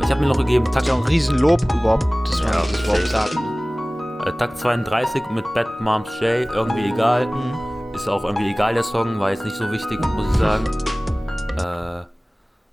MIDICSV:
0, 0, Header, 1, 7, 480
1, 0, Start_track
1, 0, Key_signature, -6, "minor"
1, 0, Tempo, 416667
1, 36, Time_signature, 4, 2, 24, 8
1, 13410, End_track
2, 0, Start_track
2, 0, Title_t, "Synth bell"
2, 0, Program_c, 0, 98
2, 32, Note_on_c, 0, 83, 107
2, 948, Note_off_c, 0, 83, 0
2, 1954, Note_on_c, 0, 87, 103
2, 2869, Note_off_c, 0, 87, 0
2, 11553, Note_on_c, 0, 87, 106
2, 12469, Note_off_c, 0, 87, 0
2, 13410, End_track
3, 0, Start_track
3, 0, Title_t, "Grand piano"
3, 0, Program_c, 1, 0
3, 36, Note_on_c, 1, 80, 108
3, 261, Note_off_c, 1, 80, 0
3, 275, Note_on_c, 1, 82, 74
3, 500, Note_off_c, 1, 82, 0
3, 517, Note_on_c, 1, 83, 86
3, 742, Note_off_c, 1, 83, 0
3, 756, Note_on_c, 1, 85, 78
3, 981, Note_off_c, 1, 85, 0
3, 996, Note_on_c, 1, 83, 93
3, 1447, Note_off_c, 1, 83, 0
3, 1473, Note_on_c, 1, 87, 83
3, 1926, Note_off_c, 1, 87, 0
3, 1951, Note_on_c, 1, 80, 111
3, 2178, Note_off_c, 1, 80, 0
3, 2190, Note_on_c, 1, 83, 83
3, 2418, Note_off_c, 1, 83, 0
3, 2436, Note_on_c, 1, 85, 96
3, 2661, Note_off_c, 1, 85, 0
3, 2674, Note_on_c, 1, 87, 95
3, 2900, Note_off_c, 1, 87, 0
3, 3156, Note_on_c, 1, 89, 85
3, 3381, Note_off_c, 1, 89, 0
3, 3398, Note_on_c, 1, 90, 87
3, 3622, Note_off_c, 1, 90, 0
3, 3635, Note_on_c, 1, 87, 86
3, 3861, Note_off_c, 1, 87, 0
3, 3876, Note_on_c, 1, 82, 115
3, 4101, Note_off_c, 1, 82, 0
3, 4118, Note_on_c, 1, 83, 79
3, 4342, Note_off_c, 1, 83, 0
3, 4354, Note_on_c, 1, 85, 82
3, 4580, Note_off_c, 1, 85, 0
3, 4599, Note_on_c, 1, 87, 85
3, 4823, Note_off_c, 1, 87, 0
3, 4834, Note_on_c, 1, 85, 91
3, 5286, Note_off_c, 1, 85, 0
3, 5319, Note_on_c, 1, 89, 91
3, 5769, Note_off_c, 1, 89, 0
3, 5800, Note_on_c, 1, 82, 113
3, 6023, Note_off_c, 1, 82, 0
3, 6035, Note_on_c, 1, 83, 77
3, 6261, Note_off_c, 1, 83, 0
3, 6277, Note_on_c, 1, 85, 92
3, 6502, Note_off_c, 1, 85, 0
3, 6515, Note_on_c, 1, 87, 86
3, 6741, Note_off_c, 1, 87, 0
3, 6996, Note_on_c, 1, 89, 85
3, 7221, Note_off_c, 1, 89, 0
3, 7234, Note_on_c, 1, 90, 81
3, 7460, Note_off_c, 1, 90, 0
3, 7476, Note_on_c, 1, 87, 83
3, 7701, Note_off_c, 1, 87, 0
3, 7715, Note_on_c, 1, 80, 109
3, 7940, Note_off_c, 1, 80, 0
3, 7954, Note_on_c, 1, 82, 75
3, 8180, Note_off_c, 1, 82, 0
3, 8198, Note_on_c, 1, 83, 87
3, 8422, Note_off_c, 1, 83, 0
3, 8434, Note_on_c, 1, 85, 78
3, 8660, Note_off_c, 1, 85, 0
3, 8675, Note_on_c, 1, 83, 94
3, 9126, Note_off_c, 1, 83, 0
3, 9153, Note_on_c, 1, 87, 89
3, 9606, Note_off_c, 1, 87, 0
3, 9631, Note_on_c, 1, 80, 109
3, 9859, Note_off_c, 1, 80, 0
3, 9870, Note_on_c, 1, 83, 83
3, 10098, Note_off_c, 1, 83, 0
3, 10113, Note_on_c, 1, 85, 95
3, 10340, Note_off_c, 1, 85, 0
3, 10353, Note_on_c, 1, 87, 92
3, 10580, Note_off_c, 1, 87, 0
3, 10832, Note_on_c, 1, 89, 88
3, 11059, Note_off_c, 1, 89, 0
3, 11074, Note_on_c, 1, 90, 91
3, 11300, Note_off_c, 1, 90, 0
3, 11317, Note_on_c, 1, 87, 88
3, 11542, Note_off_c, 1, 87, 0
3, 11556, Note_on_c, 1, 82, 115
3, 11781, Note_off_c, 1, 82, 0
3, 11796, Note_on_c, 1, 83, 79
3, 12021, Note_off_c, 1, 83, 0
3, 12033, Note_on_c, 1, 85, 81
3, 12260, Note_off_c, 1, 85, 0
3, 12279, Note_on_c, 1, 87, 83
3, 12503, Note_off_c, 1, 87, 0
3, 12515, Note_on_c, 1, 85, 91
3, 12967, Note_off_c, 1, 85, 0
3, 12998, Note_on_c, 1, 89, 91
3, 13410, Note_off_c, 1, 89, 0
3, 13410, End_track
4, 0, Start_track
4, 0, Title_t, "Glass harmonica"
4, 0, Program_c, 2, 92
4, 32, Note_on_c, 2, 75, 78
4, 33, Note_on_c, 2, 59, 70
4, 34, Note_on_c, 2, 66, 66
4, 34, Note_on_c, 2, 68, 67
4, 3836, Note_off_c, 2, 59, 0
4, 3836, Note_off_c, 2, 75, 0
4, 3837, Note_off_c, 2, 66, 0
4, 3837, Note_off_c, 2, 68, 0
4, 3876, Note_on_c, 2, 70, 65
4, 3876, Note_on_c, 2, 73, 66
4, 3877, Note_on_c, 2, 63, 72
4, 3878, Note_on_c, 2, 78, 81
4, 7678, Note_off_c, 2, 63, 0
4, 7678, Note_off_c, 2, 70, 0
4, 7678, Note_off_c, 2, 73, 0
4, 7712, Note_on_c, 2, 63, 72
4, 7713, Note_on_c, 2, 68, 69
4, 7713, Note_on_c, 2, 71, 66
4, 11516, Note_off_c, 2, 68, 0
4, 11516, Note_off_c, 2, 71, 0
4, 11555, Note_on_c, 2, 70, 64
4, 11555, Note_on_c, 2, 73, 67
4, 13410, Note_off_c, 2, 63, 0
4, 13410, Note_off_c, 2, 70, 0
4, 13410, Note_off_c, 2, 73, 0
4, 13410, Note_off_c, 2, 78, 0
4, 13410, End_track
5, 0, Start_track
5, 0, Title_t, "Felt piano"
5, 0, Program_c, 3, 0
5, 0, Control_c, 3, 64, 127
5, 0, Note_on_c, 3, 47, 69
5, 19, Note_on_c, 3, 59, 66
5, 53, Control_c, 3, 64, 0
5, 56, Note_on_c, 3, 63, 62
5, 92, Note_on_c, 3, 68, 76
5, 235, Control_c, 3, 64, 127
5, 3803, Note_off_c, 3, 47, 0
5, 3821, Note_off_c, 3, 59, 0
5, 3821, Note_on_c, 3, 51, 65
5, 3840, Note_off_c, 3, 63, 0
5, 3858, Note_off_c, 3, 68, 0
5, 3859, Note_on_c, 3, 58, 63
5, 3892, Control_c, 3, 64, 0
5, 3895, Note_on_c, 3, 61, 60
5, 3932, Note_on_c, 3, 66, 82
5, 4080, Control_c, 3, 64, 127
5, 7642, Note_off_c, 3, 51, 0
5, 7661, Note_off_c, 3, 58, 0
5, 7662, Note_on_c, 3, 47, 69
5, 7679, Note_off_c, 3, 61, 0
5, 7698, Note_off_c, 3, 66, 0
5, 7699, Note_on_c, 3, 59, 65
5, 7733, Control_c, 3, 64, 0
5, 7736, Note_on_c, 3, 63, 64
5, 7773, Note_on_c, 3, 68, 76
5, 7928, Control_c, 3, 64, 127
5, 11483, Note_off_c, 3, 47, 0
5, 11501, Note_off_c, 3, 59, 0
5, 11502, Note_on_c, 3, 51, 66
5, 11520, Note_off_c, 3, 63, 0
5, 11539, Note_off_c, 3, 68, 0
5, 11539, Note_on_c, 3, 58, 63
5, 11573, Control_c, 3, 64, 0
5, 11576, Note_on_c, 3, 61, 61
5, 11613, Note_on_c, 3, 66, 81
5, 11786, Control_c, 3, 64, 127
5, 13410, Note_off_c, 3, 51, 0
5, 13410, Note_off_c, 3, 58, 0
5, 13410, Note_off_c, 3, 61, 0
5, 13410, Note_off_c, 3, 66, 0
5, 13410, End_track
6, 0, Start_track
6, 0, Title_t, "808-style bass"
6, 0, Program_c, 4, 38
6, 35, Note_on_c, 4, 35, 110
6, 275, Note_on_c, 4, 42, 104
6, 293, Note_off_c, 4, 35, 0
6, 390, Note_off_c, 4, 42, 0
6, 395, Note_on_c, 4, 35, 109
6, 634, Note_on_c, 4, 39, 97
6, 651, Note_off_c, 4, 35, 0
6, 749, Note_off_c, 4, 39, 0
6, 754, Note_on_c, 4, 35, 102
6, 1115, Note_on_c, 4, 47, 102
6, 1133, Note_off_c, 4, 35, 0
6, 1230, Note_off_c, 4, 47, 0
6, 1236, Note_on_c, 4, 35, 109
6, 1716, Note_on_c, 4, 47, 98
6, 1733, Note_off_c, 4, 35, 0
6, 1944, Note_off_c, 4, 47, 0
6, 1956, Note_on_c, 4, 35, 109
6, 2197, Note_on_c, 4, 51, 105
6, 2214, Note_off_c, 4, 35, 0
6, 2310, Note_off_c, 4, 51, 0
6, 2316, Note_on_c, 4, 35, 102
6, 3710, Note_off_c, 4, 35, 0
6, 11557, Note_on_c, 4, 27, 114
6, 11902, Note_off_c, 4, 27, 0
6, 11917, Note_on_c, 4, 27, 102
6, 12262, Note_off_c, 4, 27, 0
6, 12277, Note_on_c, 4, 27, 105
6, 12637, Note_on_c, 4, 25, 101
6, 12654, Note_off_c, 4, 27, 0
6, 12750, Note_off_c, 4, 25, 0
6, 12758, Note_on_c, 4, 25, 106
6, 13236, Note_on_c, 4, 39, 101
6, 13253, Note_off_c, 4, 25, 0
6, 13410, Note_off_c, 4, 39, 0
6, 13410, End_track
7, 0, Start_track
7, 0, Title_t, "Drums"
7, 36, Note_on_c, 9, 36, 110
7, 36, Note_on_c, 9, 42, 82
7, 151, Note_off_c, 9, 36, 0
7, 151, Note_off_c, 9, 42, 0
7, 393, Note_on_c, 9, 42, 78
7, 395, Note_on_c, 9, 36, 103
7, 508, Note_off_c, 9, 42, 0
7, 511, Note_off_c, 9, 36, 0
7, 756, Note_on_c, 9, 37, 97
7, 756, Note_on_c, 9, 42, 46
7, 836, Note_off_c, 9, 42, 0
7, 836, Note_on_c, 9, 42, 61
7, 871, Note_off_c, 9, 37, 0
7, 916, Note_off_c, 9, 42, 0
7, 916, Note_on_c, 9, 42, 79
7, 991, Note_off_c, 9, 42, 0
7, 991, Note_on_c, 9, 42, 88
7, 996, Note_on_c, 9, 38, 124
7, 1007, Note_on_c, 9, 39, 99
7, 1106, Note_off_c, 9, 42, 0
7, 1111, Note_off_c, 9, 38, 0
7, 1122, Note_off_c, 9, 39, 0
7, 1234, Note_on_c, 9, 42, 74
7, 1236, Note_on_c, 9, 36, 91
7, 1349, Note_off_c, 9, 42, 0
7, 1351, Note_off_c, 9, 36, 0
7, 1592, Note_on_c, 9, 42, 84
7, 1708, Note_off_c, 9, 42, 0
7, 1716, Note_on_c, 9, 37, 104
7, 1831, Note_off_c, 9, 37, 0
7, 1831, Note_on_c, 9, 42, 92
7, 1946, Note_off_c, 9, 42, 0
7, 1956, Note_on_c, 9, 36, 111
7, 1956, Note_on_c, 9, 42, 82
7, 2071, Note_off_c, 9, 36, 0
7, 2071, Note_off_c, 9, 42, 0
7, 2312, Note_on_c, 9, 42, 76
7, 2316, Note_on_c, 9, 36, 104
7, 2427, Note_off_c, 9, 42, 0
7, 2431, Note_off_c, 9, 36, 0
7, 2676, Note_on_c, 9, 37, 98
7, 2676, Note_on_c, 9, 42, 80
7, 2736, Note_off_c, 9, 42, 0
7, 2736, Note_on_c, 9, 42, 68
7, 2791, Note_off_c, 9, 37, 0
7, 2795, Note_off_c, 9, 42, 0
7, 2795, Note_on_c, 9, 42, 55
7, 2856, Note_off_c, 9, 42, 0
7, 2856, Note_on_c, 9, 42, 45
7, 2911, Note_off_c, 9, 42, 0
7, 2911, Note_on_c, 9, 42, 86
7, 2915, Note_on_c, 9, 38, 67
7, 2975, Note_off_c, 9, 38, 0
7, 2975, Note_on_c, 9, 38, 61
7, 3026, Note_off_c, 9, 42, 0
7, 3035, Note_off_c, 9, 38, 0
7, 3035, Note_on_c, 9, 38, 72
7, 3096, Note_off_c, 9, 38, 0
7, 3096, Note_on_c, 9, 38, 63
7, 3155, Note_on_c, 9, 42, 76
7, 3156, Note_off_c, 9, 38, 0
7, 3156, Note_on_c, 9, 38, 80
7, 3216, Note_off_c, 9, 38, 0
7, 3216, Note_on_c, 9, 38, 67
7, 3270, Note_off_c, 9, 42, 0
7, 3277, Note_off_c, 9, 38, 0
7, 3277, Note_on_c, 9, 38, 85
7, 3336, Note_off_c, 9, 38, 0
7, 3336, Note_on_c, 9, 38, 73
7, 3396, Note_off_c, 9, 38, 0
7, 3396, Note_on_c, 9, 38, 94
7, 3456, Note_off_c, 9, 38, 0
7, 3456, Note_on_c, 9, 38, 83
7, 3516, Note_off_c, 9, 38, 0
7, 3516, Note_on_c, 9, 38, 105
7, 3516, Note_on_c, 9, 42, 65
7, 3577, Note_off_c, 9, 38, 0
7, 3577, Note_off_c, 9, 42, 0
7, 3577, Note_on_c, 9, 38, 93
7, 3577, Note_on_c, 9, 42, 65
7, 3637, Note_off_c, 9, 38, 0
7, 3637, Note_off_c, 9, 42, 0
7, 3637, Note_on_c, 9, 38, 106
7, 3637, Note_on_c, 9, 42, 67
7, 3637, Note_on_c, 9, 46, 53
7, 3696, Note_off_c, 9, 38, 0
7, 3696, Note_off_c, 9, 42, 0
7, 3696, Note_on_c, 9, 38, 94
7, 3696, Note_on_c, 9, 42, 65
7, 3752, Note_off_c, 9, 46, 0
7, 3756, Note_off_c, 9, 38, 0
7, 3756, Note_on_c, 9, 38, 115
7, 3811, Note_off_c, 9, 42, 0
7, 3816, Note_off_c, 9, 38, 0
7, 3816, Note_on_c, 9, 38, 104
7, 3931, Note_off_c, 9, 38, 0
7, 11557, Note_on_c, 9, 36, 111
7, 11557, Note_on_c, 9, 42, 82
7, 11672, Note_off_c, 9, 36, 0
7, 11673, Note_off_c, 9, 42, 0
7, 11912, Note_on_c, 9, 42, 76
7, 11917, Note_on_c, 9, 36, 102
7, 12028, Note_off_c, 9, 42, 0
7, 12032, Note_off_c, 9, 36, 0
7, 12277, Note_on_c, 9, 37, 99
7, 12277, Note_on_c, 9, 42, 48
7, 12357, Note_off_c, 9, 42, 0
7, 12357, Note_on_c, 9, 42, 64
7, 12392, Note_off_c, 9, 37, 0
7, 12437, Note_off_c, 9, 42, 0
7, 12437, Note_on_c, 9, 42, 78
7, 12513, Note_off_c, 9, 42, 0
7, 12513, Note_on_c, 9, 42, 91
7, 12518, Note_on_c, 9, 38, 124
7, 12529, Note_on_c, 9, 39, 97
7, 12628, Note_off_c, 9, 42, 0
7, 12633, Note_off_c, 9, 38, 0
7, 12644, Note_off_c, 9, 39, 0
7, 12756, Note_on_c, 9, 42, 76
7, 12758, Note_on_c, 9, 36, 94
7, 12871, Note_off_c, 9, 42, 0
7, 12873, Note_off_c, 9, 36, 0
7, 13114, Note_on_c, 9, 42, 86
7, 13229, Note_off_c, 9, 42, 0
7, 13239, Note_on_c, 9, 37, 106
7, 13353, Note_on_c, 9, 42, 93
7, 13354, Note_off_c, 9, 37, 0
7, 13410, Note_off_c, 9, 42, 0
7, 13410, End_track
0, 0, End_of_file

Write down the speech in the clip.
Ich habe mir noch gegeben Ist Takt, ja auch ein Riesenlob überhaupt, dass Ja, man das überhaupt safe. sagt, ne? äh, Takt 32 mit Bad Moms J. Irgendwie egal. Mhm. Ist auch irgendwie egal, der Song. War jetzt nicht so wichtig, muss ich sagen. äh,